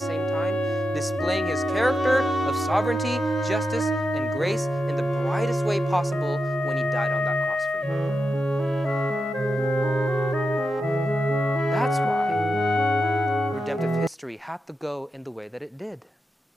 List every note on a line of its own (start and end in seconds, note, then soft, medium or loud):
0.00 1.19 G#2 soft
0.00 0.91 C#4 medium
0.00 0.19 F4 medium
0.00 1.20 C#5 medium
0.18 0.69 F#4 medium
0.68 1.18 F4 medium
1.18 2.72 F#2 soft
1.18 2.68 D#4 soft
1.18 2.73 F#4 medium
1.18 1.71 D#5 medium
1.69 2.42 C#5 medium
2.70 4.37 G#2 soft
2.70 4.35 D#4 medium
2.70 4.39 D#4 medium
2.70 3.82 C5 medium
3.80 4.38 D#5 medium
4.38 7.43 C#3 soft
4.38 7.44 F4 soft
4.38 6.94 F4 soft
4.38 6.08 C#5 soft
6.11 7.84 D#5 medium
7.82 9.09 C#3 medium
7.82 8.10 E3 soft
7.82 13.73 G#4 soft
7.82 8.86 C#5 medium
8.09 8.35 G#3 soft
8.34 8.61 C#4 soft
8.60 8.87 E4 soft
8.85 9.12 C#4 soft
8.85 9.33 E5 medium
9.10 9.34 G#3 soft
9.33 10.57 C3 medium
9.33 9.60 G#3 soft
9.33 10.35 C5 medium
9.58 9.85 C4 soft
9.83 10.09 D#4 soft
10.08 10.34 F#4 soft
10.33 10.59 D#4 soft
10.33 10.68 D#5 medium
10.58 10.81 C4 soft
10.82 12.05 C#3 medium
10.82 11.08 E3 soft
10.82 11.83 E5 medium
11.06 11.32 G#3 soft
11.31 11.57 C#4 soft
11.56 11.82 E4 medium
11.81 12.06 C#4 medium
11.81 12.30 F#5 medium
12.05 12.30 G#3 soft
12.29 13.52 G#2 medium
12.29 12.55 E3 soft
12.29 13.48 F#5 medium
12.54 12.79 G#3 soft
12.77 13.04 C#4 medium
13.02 13.28 E4 soft
13.27 13.54 C#4 soft
13.53 13.77 G#3 medium
13.76 14.02 B2 medium
13.76 14.07 E3 medium
13.76 14.07 G#4 medium
13.76 14.07 E5 medium
14.01 14.07 E3 medium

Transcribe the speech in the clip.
same time, displaying his character of sovereignty, justice, and grace in the brightest way possible when he died on that cross for you. That's why redemptive history had to go in the way that it did